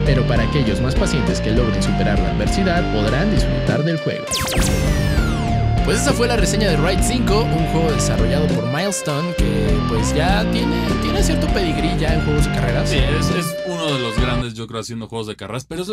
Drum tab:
RD |xxxxxxxx|xxxxxxxx|xxxxxxxx|xxxxxxxx|
SD |----o---|----o---|----o---|----o---|
BD |oo-o-o-o|o--o---o|oo-o-o-o|o--o---o|

RD |xxxxxxxx|xxxxxxxx|
SD |----o---|----o---|
BD |o-o--oo-|oo-o---o|